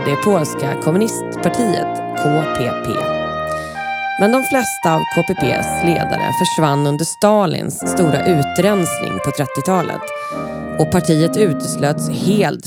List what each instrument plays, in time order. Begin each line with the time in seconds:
Already playing: tuba A#1, trombone section A#2 F3, french horn section A#3 D#4
0.01 trumpet section C5
0.29 trumpet section A#4
0.54 trombone section A#2 F3, french horn section A#3 D#4, trumpet section A#4
1.34 trombone section A#2 F3, french horn section A#3 D#4, trumpet section F4
2.15 trombone section A#2 F3, french horn section A#3 D#4, trumpet section F5
2.41 trumpet section D#5
2.66 trumpet section D#5
2.94 tuba D#2, trombone section A#2 G3, french horn section A#3 D#4, trumpet section D#5
3.76 trumpet section G5
4.56 trumpet section G5
4.82 trumpet section A#5
5.08 trumpet section G5
5.35 tuba D#2, trombone section A#2 G3, french horn section A#3 D#4, trumpet section G5
6.17 trumpet section A#5
7.80 tuba F2, trombone section C3 F3, french horn section A3 C4, trumpet section F5
8.62 trumpet section D5
9.18 trumpet section C5
9.48 trumpet section C5
9.73 trumpet section A4
10.02 trumpet section D5
10.31 tuba D#2, trombone section D#3 G3, timpani D#3, french horn section A#3 C#4, trumpet section D#5
10.39 timpani D#3
10.47 timpani D#3
10.55 timpani D#3
10.63 timpani D#3
10.71 timpani D#3
10.79 timpani D#3
10.86 timpani D#3
10.95 timpani D#3
11.03 timpani D#3
11.10 timpani D#3
11.18 timpani D#3, french horn section C4
11.26 timpani D#3
11.34 timpani D#3
11.42 timpani D#3
11.50 timpani D#3
11.58 timpani D#3, french horn section A#3
11.66 timpani D#3
11.74 timpani D#3
11.82 timpani D#3
11.90 timpani D#3
11.97 timpani D#3
12.04 timpani D#3, french horn section C#4
12.13 timpani D#3
12.21 timpani D#3
12.29 timpani D#3
12.37 timpani D#3